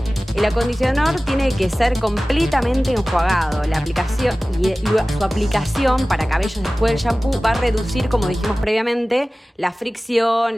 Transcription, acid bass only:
0.06 A3
0.16 G2
0.28 A2
0.50 E3
0.61 A3
0.83 A2
0.95 A2
1.06 D3
1.40 A3
1.50 G2
1.62 A2
1.85 E3
1.95 A3
2.18 A2
2.29 A2
2.40 D3
2.74 A3
2.85 G2
2.97 A2
3.19 E3
3.30 A3
3.52 A2
3.64 A2
3.74 D3
4.09 A3
4.19 G2
4.31 A2
4.53 E3
4.64 A3
4.86 A2
4.98 A2
5.09 D3
5.31 A2
5.43 A2
5.53 D3
5.88 A3
5.98 G2
6.10 A2
6.32 E3
6.43 A3
6.65 A2
6.77 A2
6.88 D3
7.22 A3
7.33 G2
7.44 A2
7.67 E3
7.77 A3
8.00 A2
8.12 A2
8.22 D3
8.56 A3

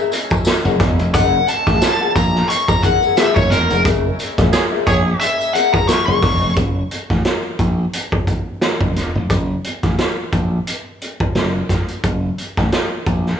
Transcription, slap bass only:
0.65 F#1
0.80 E1
0.99 F1
1.14 F#1
1.67 A1
2.16 A#1
3.36 F#1
3.51 E1
3.70 F1
3.85 F#1
4.38 A1
4.87 A#1
6.08 F#1
6.23 E1
6.42 F1
6.57 F#1
7.10 A1
7.59 A#1
8.81 F#1
8.96 E1
9.15 F1
9.30 F#1
9.83 A1
10.33 A#1
11.35 F#1
12.04 F#1
12.58 A1
13.07 A#1

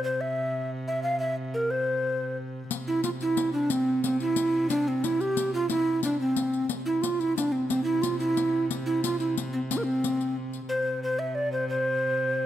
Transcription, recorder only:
0.04 C5
0.21 E5
0.88 E5
1.03 F5
1.20 E5
1.54 A#4
1.71 C5
2.87 E4
3.04 F4
3.22 E4
3.53 D4
3.71 C4
4.04 C4
4.21 E4
4.69 D4
4.88 C4
5.04 E4
5.21 G4
5.54 F4
5.69 E4
6.04 D4
6.21 C4
6.86 E4
7.02 F4
7.20 E4
7.37 D4
7.52 C4
7.69 C4
7.84 E4
8.02 F4
8.19 E4
8.86 E4
9.04 F4
9.19 E4
9.53 C4
9.71 C4
9.77 A#4
9.84 C4
10.69 C5
11.03 C5
11.19 E5
11.35 D5
11.52 C5
11.69 C5

